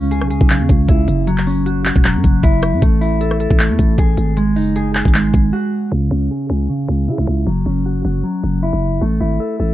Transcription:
Already playing: 808-style bass C#2, clean electric guitar C#3 C#4
0.11 clean electric guitar G#4, closed hi-hat
0.21 808-style bass B1, cross-stick
0.30 808-style bass C#2, clean electric guitar G#4, closed hi-hat
0.41 808-style bass B1, kick
0.50 clean electric guitar C#3, clap, closed hi-hat
0.60 808-style bass E2
0.69 808-style bass C#2, kick, closed hi-hat
0.88 808-style bass C#2, clean electric guitar E4, kick, closed hi-hat
1.08 808-style bass F#1, closed hi-hat
1.27 clean electric guitar F#3, closed hi-hat
1.38 clap
1.47 clean electric guitar C#4, open hi-hat
1.66 clean electric guitar F#4, closed hi-hat
1.85 clean electric guitar F#4, clap, closed hi-hat
1.96 808-style bass E1, kick
2.04 clean electric guitar F#3, clap, closed hi-hat
2.15 808-style bass F#2
2.24 808-style bass F#1, kick, closed hi-hat
2.43 808-style bass F#1, clean electric guitar E4, kick, closed hi-hat
2.63 cross-stick, closed hi-hat
2.73 808-style bass F#2
2.82 808-style bass A1, clean electric guitar A3, kick, closed hi-hat
3.01 clean electric guitar E4, open hi-hat
3.21 clean electric guitar A4, closed hi-hat
3.31 cross-stick
3.40 clean electric guitar A4, closed hi-hat
3.51 808-style bass A1, kick
3.59 clean electric guitar A3, clap, closed hi-hat
3.70 808-style bass E2
3.79 808-style bass A1, kick, closed hi-hat
3.98 808-style bass A1, clean electric guitar G#4, kick, closed hi-hat
4.17 808-style bass G#1, closed hi-hat
4.37 clean electric guitar G#3, closed hi-hat
4.56 808-style bass F#1, clean electric guitar D#4, open hi-hat
4.76 clean electric guitar G#4, closed hi-hat
4.94 clean electric guitar G#4, clap, closed hi-hat
5.02 808-style bass G#1, kick, closed hi-hat
5.08 closed hi-hat
5.14 clean electric guitar G#3, clap, closed hi-hat
5.34 808-style bass G#1, kick, closed hi-hat
5.53 clean electric guitar F#4
5.92 808-style bass C#2, clean electric guitar C#3
6.11 808-style bass C#2, clean electric guitar C#4
6.31 clean electric guitar G#4
6.50 808-style bass C#2, clean electric guitar G#4
6.69 clean electric guitar C#3
6.89 808-style bass C#2
7.08 808-style bass C#3, clean electric guitar E4
7.18 808-style bass C#2
7.27 808-style bass C#2
7.47 808-style bass F#1, clean electric guitar F#3
7.66 808-style bass F#1, clean electric guitar C#4
7.86 clean electric guitar F#4
8.05 808-style bass F#1, clean electric guitar F#4
8.24 clean electric guitar F#3
8.44 808-style bass F#1
8.63 clean electric guitar E4
8.73 808-style bass F#1
9.02 808-style bass A1, clean electric guitar A3
9.20 808-style bass G#1, clean electric guitar E4
9.40 clean electric guitar A4
9.60 808-style bass A1, clean electric guitar A4

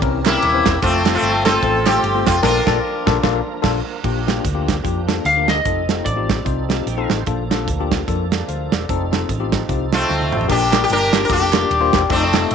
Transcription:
0.01 fingered electric bass C2, tine electric piano C3 C4 C#4 E4 A#4, tonewheel organ E3 C4 C#4 A#4, kick, ride
0.25 sitar G3 A#3 E4, tine electric piano C4 C#4 E4 A#4, snare, clap, ride
0.42 fingered electric bass D#1, ride
0.54 tine electric piano C4 C#4 E4 C5
0.66 fingered electric bass E1, kick, snare, clap, ride
0.82 fingered electric bass F1, tonewheel organ F3 A3 C4 G4, sitar A3 C4 F4, tine electric piano A3 C4 F4 A4, kick, ride
0.88 tonewheel organ A4
1.06 tine electric piano A3 C4 F4 A4, snare, clap, ride
1.14 sitar A3 C4 F4
1.22 fingered electric bass G1, ride
1.45 tine electric piano A3 C4 F4 A4, sitar C4 F4 A4, snare, clap, ride
1.63 fingered electric bass A1, tine electric piano A3 C4 F4 A4, kick, ride
1.86 tine electric piano A3 C4 F4 A4, sitar C4 G4, snare, clap, ride
2.03 fingered electric bass G1, ride
2.15 tine electric piano A3 C4 F4 C5
2.26 fingered electric bass F1, sitar F4, kick, snare, clap, ride
2.43 fingered electric bass A#1, tine electric piano A#2 A#3 D4 F4 A4, tonewheel organ F3 A#3 C4 A#4, sitar D4 F4 A#4, kick, snare, crash
2.48 tonewheel organ D4
2.67 fingered electric bass A#1, tine electric piano A#3 D4 F4 A4, kick, snare
3.06 fingered electric bass A#1, tine electric piano A#3 D4 F4 A4, kick, snare
3.23 fingered electric bass A#1, tine electric piano A#3 D4 F4 A4, kick, snare
3.62 fingered electric bass A#1, tine electric piano A#3 D4 F4 A4, kick, snare, crash
4.03 fingered electric bass A#1, tine electric piano A#2 A#3 D4 F4 G4, tonewheel organ F3 A#3 D4 G4, kick, crash
4.27 tine electric piano A#3 D4 F4 G4, snare, closed hi-hat
4.45 fingered electric bass D2, kick, closed hi-hat
4.54 tine electric piano A#3 D4 F4 G4
4.68 kick, snare, closed hi-hat
4.83 fingered electric bass F2, tine electric piano A#3 D4 F4 G4, kick, closed hi-hat
5.08 tine electric piano A#3 D4 F4 A4, snare, closed hi-hat
5.25 fingered electric bass D2, electric slide guitar F5, closed hi-hat
5.37 tine electric piano A#3 D4 F4 A#4
5.48 electric slide guitar D#5, snare, closed hi-hat
5.65 fingered electric bass F1, tonewheel organ F3 C4 D#4 A4, tine electric piano C4 D#4 F4 A4, kick, closed hi-hat
5.89 tine electric piano C4 D#4 F4 A4, snare, closed hi-hat
6.05 fingered electric bass A1, electric slide guitar D5, kick, closed hi-hat
6.17 tine electric piano C4 D#4 F4 G4
6.29 kick, snare, closed hi-hat
6.45 fingered electric bass C2, tine electric piano C4 D#4 F4 C5, kick, closed hi-hat
6.69 tine electric piano C4 D#4 F4 G4, tonewheel organ A5, snare, closed hi-hat
6.86 fingered electric bass A#1, tonewheel organ G5, closed hi-hat
6.98 tine electric piano C4 D#4 F4 A4, tonewheel organ F5
7.10 fingered electric bass A1, snare, closed hi-hat
7.14 tonewheel organ C5
7.26 fingered electric bass A#1, tine electric piano A#2 A#3 D4 F4 A4, tonewheel organ F3 A#3 D4 A4, kick, closed hi-hat
7.51 tine electric piano A#3 D4 F4 A4, snare, closed hi-hat
7.68 fingered electric bass D2, kick, closed hi-hat
7.80 tine electric piano A#3 D4 F4 G4
7.92 kick, snare, closed hi-hat
8.08 fingered electric bass F2, tine electric piano A#3 D4 F4 A4, kick, closed hi-hat
8.32 tine electric piano A4 D5, snare, closed hi-hat
8.48 fingered electric bass D2, tine electric piano C5 F5, closed hi-hat
8.72 fingered electric bass E1, tine electric piano A4 D5, snare, closed hi-hat
8.89 fingered electric bass F1, tonewheel organ F3 C4 D#4 A4, tine electric piano C4 D#4 F4 A4, kick, closed hi-hat
9.12 tine electric piano C4 D#4 F4 A4, snare, closed hi-hat
9.29 fingered electric bass A1, kick, closed hi-hat
9.40 tine electric piano C4 D#4 F4 G4
9.52 kick, snare, closed hi-hat
9.69 fingered electric bass C2, tine electric piano C4 D#4 F4 G4, kick, closed hi-hat
9.92 sitar A3 C4 F4, tine electric piano D#5 A5, snare, closed hi-hat
10.09 fingered electric bass D2, tine electric piano C5 F5, snare
10.21 high tom
10.32 fingered electric bass A1, tine electric piano G4 C5, mid tom
10.41 floor tom
10.48 fingered electric bass A#1, tine electric piano A#2 A#3 D4 F4 G4 A#4, sitar D4 G4, kick, crash
10.72 tine electric piano A#3 D4 F4 G4 A#4, snare, clap, ride
10.84 sitar G4
10.90 fingered electric bass G1, sitar D4 G4 A#4, ride
11.13 tine electric piano A#3 D4 F4 G4 A#4, snare, clap, ride
11.25 sitar A#4
11.29 fingered electric bass F1, tine electric piano A#3 D4 F4 G4 A4, sitar D4 G4, kick, ride
11.53 tine electric piano A#3 D4 F4 G4 A#4, snare, clap, ride
11.70 fingered electric bass D#1, ride
11.80 tine electric piano A#3 D4 F4 G4 C5
11.93 fingered electric bass E1, kick, snare, clap, ride
12.09 fingered electric bass F1, tine electric piano A3 C4 D#4 F4 A4, sitar A3 C4 D#4, kick, ride
12.33 tine electric piano A3 C4 D#4 F4 A4, snare, clap, ride
12.51 fingered electric bass G1, ride

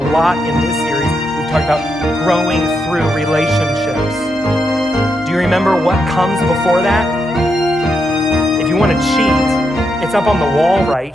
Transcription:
Already playing: harp F3 F4 A#4 F5
0.02 cello section D#2, double bass section D#2, grand piano D#2, harp D#3, viola section D#3 A#3, french horn section A#3, violin section F4 A#4 A#5, flute section A#4
0.30 grand piano A#2
0.53 cello section D#2, double bass section D#2, viola section D#3 A#3, grand piano A#3, harp D#4, violin section F4 A#4
0.79 grand piano D#4
1.02 double bass section D#2, cello section D#2, viola section D#3 A#3, grand piano F4, violin section F4 A#4, clarinet G5
1.28 grand piano A#4
1.51 double bass section D#2, cello section D#2, viola section D#3 A#3, french horn section F4, grand piano F4, violin section F4 A#4 F6, harp F5, flute section F5
1.77 french horn section D4, grand piano D#4, flute section D5, violin section D6
2.02 double bass section D#2, cello section D#2, viola section D#3 A#3, grand piano A#3, french horn section D#4, violin section F4 A#4 D#6, flute section D#5, clarinet F5
2.27 grand piano A#2
2.50 double bass section D#2, cello section D#2, viola section D#3 A#3, grand piano A#3, violin section F4 A#4, harp A#4, clarinet G5
2.75 grand piano A#2
2.99 double bass section G#1, grand piano G#2, harp G#2, cello section G#2, viola section D#3 A#3, violin section G#4 A#4 D6, flute section D5, french horn section D5, clarinet F5
3.23 grand piano D#3
3.47 double bass section G#1, cello section G#2, viola section D#3 A#3, grand piano A#3, harp A#3, violin section G#4 A#4
3.71 grand piano D#4
3.95 double bass section G#1, cello section G#2, viola section D#3 A#3, french horn section C4, violin section G#4 A#4 C6, grand piano A#4, harp A#4, flute section C5, clarinet D#5
4.19 grand piano D#4
4.43 double bass section G#1, cello section G#2, viola section D#3 A#3, violin section G#4 A#4, grand piano A#4, harp D#5
4.68 grand piano D#4
4.93 double bass section G#1, cello section G#2, viola section D#3 A#3, grand piano A#3, violin section G#4 A#4, harp A#4, clarinet F5
5.18 grand piano D#3
5.42 double bass section G#1, cello section G#2, viola section D#3 A#3, grand piano A#3, french horn section C4, harp D#4, violin section G#4 A#4 C6, flute section C5, clarinet D#5
5.67 grand piano D#3
5.91 double bass section D#2, cello section D#2, grand piano D#2, harp D#3, viola section D#3 A#3, french horn section A#3, violin section F4 A#4 A#5, flute section A#4, clarinet G5
6.16 grand piano A#2
6.39 double bass section D#2, cello section D#2, viola section D#3 A#3, harp A#3, grand piano A#3, violin section F4 A#4, clarinet F5
6.64 grand piano F4
6.88 double bass section D#2, cello section D#2, viola section D#3 A#3, violin section F4 A#4, harp A#4, grand piano A#4, clarinet D#5
7.12 grand piano F4
7.35 double bass section D#2, cello section D#2, viola section D#3 A#3, french horn section F4, violin section F4 A#4 F6, grand piano A#4, harp F5, flute section F5, clarinet G5
7.61 grand piano F4
7.82 double bass section D#2, cello section D#2, viola section D#3 A#3, grand piano A#3, french horn section D#4, violin section F4 A#4 D#6, harp A#4, flute section D#5
8.08 grand piano A#2
8.31 double bass section D#2, cello section D#2, viola section D#3 A#3, grand piano A#3, harp F4, violin section F4 A#4
8.56 grand piano A#2
8.79 double bass section D2, cello section D2, grand piano D2, harp D3, viola section F3 A#3, french horn section C4, violin section F4 A#4 C6, flute section C5, clarinet F5
9.04 grand piano D3
9.26 cello section D2, double bass section D2, viola section F3 A#3, harp A#3, grand piano A#3, violin section F4 A#4, clarinet D#5
9.53 grand piano F4
9.75 cello section D2, double bass section D2, viola section F3 A#3, french horn section A#3, violin section F4 A#4 A#5, flute section A#4, harp A#4, grand piano A#4, clarinet F5
10.02 grand piano F4
10.25 double bass section D2, cello section D2, viola section F3 A#3, violin section F4 A#4, grand piano A#4, harp F5, clarinet G5
10.52 grand piano F4
10.75 cello section D2, double bass section D2, viola section F3 A#3, grand piano A#3, violin section F4 A#4 F6, french horn section F4, harp A#4, flute section F5, clarinet F5

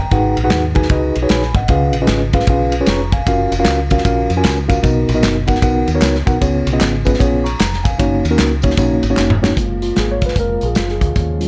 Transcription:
Already playing: tine electric piano A#5
0.00 tine electric piano G5
0.11 fingered electric bass G#1, tine electric piano G#2 D#4 F#4 G#4 B4 F#5, kick, ride bell
0.37 fingered electric bass A#1, ride bell
0.44 tine electric piano D#4 F#4 G#4 B4 F#5
0.50 fingered electric bass D#2, snare, ride bell
0.75 tine electric piano D#4 F#4 G#4 B4 G#5, kick, ride bell
0.82 snare
0.90 fingered electric bass C#2, tine electric piano D#4 F#4 G#4 B4 D#5, kick, ride bell
1.16 fingered electric bass B1, ride bell
1.22 tine electric piano D#4 F#4 G#4 B4 C#5
1.29 fingered electric bass A#1, tine electric piano G#5 B5, snare, ride bell
1.42 snare
1.54 fingered electric bass G#1, tine electric piano D#5 F#5, kick, ride bell
1.68 fingered electric bass C#2, tine electric piano C#3 C#4 F4 G#4 B4 F5, kick, ride bell
1.93 fingered electric bass A#1, ride bell
2.01 tine electric piano C#4 F4 G#4 B4 D#5
2.07 fingered electric bass G#1, snare, ride bell
2.33 tine electric piano C#4 F4 G#4 B4 F5, kick, ride bell
2.40 snare
2.47 fingered electric bass B1, tine electric piano C#4 F4 G#4 B4 F5, kick, ride bell
2.72 ride bell
2.81 tine electric piano C#4 F4 G#4 B4 C#5
2.86 fingered electric bass F1, tine electric piano A#5 C#6, snare, ride bell
3.12 tine electric piano F5 G#5, kick, ride bell
3.27 fingered electric bass F#1, tine electric piano C#4 F4 F#4 A#4 F5, kick, ride bell, tambourine
3.51 fingered electric bass F1, ride bell, tambourine
3.59 tine electric piano C#4 F4 F#4 A#4 F5
3.64 fingered electric bass C#2, snare, clap, ride bell, tambourine
3.90 tine electric piano C#4 F4 F#4 A#4 F5, kick, ride bell, tambourine
3.98 snare
4.05 fingered electric bass A#1, tine electric piano C#4 F4 F#4 A#4 F5, kick, ride bell, tambourine
4.30 fingered electric bass F2, ride bell, tambourine
4.37 tine electric piano C#4 F4 F#4 A#4 G#5
4.44 fingered electric bass C#2, snare, clap, ride bell, tambourine
4.68 tine electric piano C#4 F4 F#4 A#4 F5, kick, ride bell, tambourine
4.83 fingered electric bass B1, tine electric piano B2 B3 D#4 F#4 A#4 D#5, kick, ride bell, tambourine
5.09 fingered electric bass A#1, ride bell, tambourine
5.14 tine electric piano B3 D#4 F#4 A#4 D#5
5.23 fingered electric bass F#1, snare, clap, ride bell, tambourine
5.47 tine electric piano B3 D#4 F#4 A#4 F#5, kick, ride bell, tambourine
5.55 snare
5.62 fingered electric bass B1, tine electric piano B3 D#4 F#4 A#4 F#5, kick, ride bell, tambourine
5.87 fingered electric bass D#2, ride bell, tambourine
5.94 tine electric piano B3 D#4 F#4 A#4 C#5
6.01 fingered electric bass C#2, snare, clap, ride bell, tambourine
6.15 snare
6.26 fingered electric bass B1, tine electric piano B3 D#4 F#4 A#4 F#5, kick, ride bell, tambourine
6.40 fingered electric bass C#2, tine electric piano C#3 B3 C#4 F4 G#4 C#5, kick, ride bell, tambourine
6.67 fingered electric bass B1, ride bell, tambourine
6.73 tine electric piano B3 C#4 F4 G#4 D#5
6.81 fingered electric bass G#1, snare, clap, ride bell, tambourine
7.05 tine electric piano B3 C#4 F4 G#4 B4, kick, ride bell, tambourine
7.14 snare
7.19 fingered electric bass A#1, tine electric piano B3 C#4 F4 G#4 C#5, kick, ride bell, tambourine
7.44 tine electric piano A#5 C#6, ride bell, tambourine
7.59 fingered electric bass F1, tine electric piano A#5, snare, clap, ride bell, tambourine
7.73 snare
7.84 tine electric piano F5 G#5, kick, ride bell, tambourine
7.98 fingered electric bass F#1, tine electric piano A#3 C#4 D#4 F#4 C#5, kick, ride bell, tambourine
8.24 fingered electric bass D#2, ride bell, tambourine
8.30 tine electric piano A#3 C#4 D#4 F#4 A#4
8.38 fingered electric bass C#2, snare, clap, ride bell, tambourine
8.62 tine electric piano A#3 C#4 D#4 F#4 C#5, kick, ride bell, tambourine
8.70 snare
8.77 fingered electric bass A#1, tine electric piano A#3 C#4 D#4 F#4 C#5, kick, ride bell, tambourine
9.03 fingered electric bass G#1, ride bell, tambourine
9.10 tine electric piano A#3 C#4 D#4 F#4 C#5
9.17 fingered electric bass F1, snare, clap, tambourine
9.30 mid tom
9.42 tine electric piano A#3 C#4 D#4 F#4 C#5, snare, tambourine
9.55 fingered electric bass F#1, french horn section F3 G#3 A#3 F4, tine electric piano G#3 A#3, kick, closed hi-hat
9.82 tine electric piano F4, closed hi-hat
9.96 fingered electric bass G#1, tine electric piano G#4, snare, closed hi-hat
10.12 tine electric piano C#5
10.22 kick, closed hi-hat
10.26 tine electric piano B4, snare
10.36 fingered electric bass F1, tine electric piano G#3 A#3 F4, kick, closed hi-hat
10.40 tine electric piano A#4
10.61 fingered electric bass A#1, tine electric piano G#4, closed hi-hat
10.75 fingered electric bass F#1, tine electric piano F4, snare, closed hi-hat
10.89 tine electric piano G#4, snare
11.01 fingered electric bass D2, kick, closed hi-hat
11.15 fingered electric bass D#2, french horn section C#4, kick, closed hi-hat
11.39 tine electric piano F#3 G#3 C#4 F4, closed hi-hat

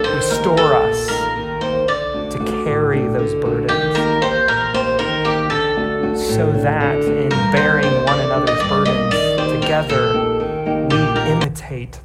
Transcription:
0.04 nylon-string guitar D#3, bouzouki C5
0.31 nylon-string guitar A#3 D#4 G4, bouzouki A#4
0.57 nylon-string guitar A#3 D#4 G4, bouzouki A4
0.83 nylon-string guitar A#2
1.08 nylon-string guitar A#3 D#4 G4, bouzouki A#4
1.36 nylon-string guitar D#3
1.61 nylon-string guitar A#3 D#4 G4, bouzouki C5
1.88 nylon-string guitar D3, bouzouki D5
2.14 nylon-string guitar A3 D4 F#4
2.39 nylon-string guitar A3 D4 F#4
2.66 nylon-string guitar A2
2.92 nylon-string guitar A3 D4 F#4
3.19 nylon-string guitar D3
3.45 nylon-string guitar A3 D4 F#4
3.69 nylon-string guitar D#3, bouzouki G4
3.95 nylon-string guitar A#3 D#4 G4, bouzouki A#4
4.22 nylon-string guitar A#3 D#4 G4, bouzouki C5
4.47 nylon-string guitar A#2, bouzouki A#4
4.73 nylon-string guitar A#3 D#4 G4, bouzouki C5
4.99 nylon-string guitar D#3, bouzouki A#4
5.25 nylon-string guitar A#3 D#4 G4, bouzouki G4
5.50 nylon-string guitar D3, bouzouki A4
5.77 nylon-string guitar A3 D4 F#4
6.02 nylon-string guitar A3 D4 F#4
6.28 nylon-string guitar A2
6.54 nylon-string guitar A3 D4 F#4
6.80 nylon-string guitar D3
7.06 nylon-string guitar A3 D4 F#4
7.31 nylon-string guitar G2, bouzouki A#4
7.57 nylon-string guitar A#3 D4 G4, bouzouki C5
7.82 nylon-string guitar A#3 D4 G4, bouzouki C5
8.07 nylon-string guitar D3, bouzouki D5
8.35 nylon-string guitar A#3 D4 G4
8.47 bouzouki D#5
8.60 nylon-string guitar G2, bouzouki D5
8.85 nylon-string guitar A#3 D4 G4, bouzouki D#5
9.11 nylon-string guitar D#3, bouzouki D5
9.37 nylon-string guitar A#3 D#4 G4, bouzouki C5
9.62 nylon-string guitar A#3 D#4 G4, bouzouki A#4
9.89 nylon-string guitar A#2, bouzouki A4
10.13 nylon-string guitar A#3 D#4 G4
10.40 nylon-string guitar D#3
10.66 nylon-string guitar A#3 D#4 G4
10.90 nylon-string guitar A#2, bouzouki G4
11.14 nylon-string guitar A#3 D#4 G4, bouzouki A#4
11.41 nylon-string guitar A#3, bouzouki C5

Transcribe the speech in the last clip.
restore us to carry those burdens. So that in bearing one another's burdens together, we imitate